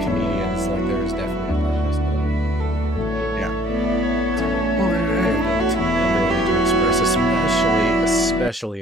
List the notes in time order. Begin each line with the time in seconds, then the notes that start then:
Already playing: E5
0.04 E1 E2 B3 E4 F#4 C#5
0.23 B4
0.29 F#3
0.40 F#5
0.52 E4
0.58 B4
0.75 F#3 E4 F#4
0.93 E5
0.99 E4
1.11 E4 B4
1.24 F#3
1.31 E5
1.48 D2 A3 D4 F#4 D5
1.67 D5
1.74 A3
1.86 F#4
1.98 F#4
2.04 D5
2.22 A3 D4 B4
2.48 F#4
2.59 A4 D5
2.72 A3
2.77 F#4
2.94 A1 A2 A3 A4 C#5 E5
3.13 C#5
3.21 A3
3.31 A5
3.45 E4
3.67 A3 B3 A4 D5
3.84 E5
3.91 E4
4.02 C#5
4.15 A3
4.37 E3 C#4 A4
4.55 A5
4.62 A3
4.72 C#5
4.85 E4
4.90 A5
5.07 A3 A4 C#5
5.25 D4 A5
5.32 E4
5.42 E4 A5
5.54 A3
5.60 F#4 C#5
5.76 E1 E2 B3 E4 F#4 C#5
5.95 B4
6.00 F#3
6.12 F#5
6.23 E4
6.29 G4 B4
6.46 F#3 E4 F#4
6.64 E5
6.70 E4
6.81 B4
6.93 F#3
7.15 B2 E4
7.33 F#5
7.38 F#3
7.50 B4
7.61 E4
7.68 F#5
7.84 F#3 E4 D5
8.02 F#5
8.07 E4
8.19 F#5
8.30 F#3
8.36 B4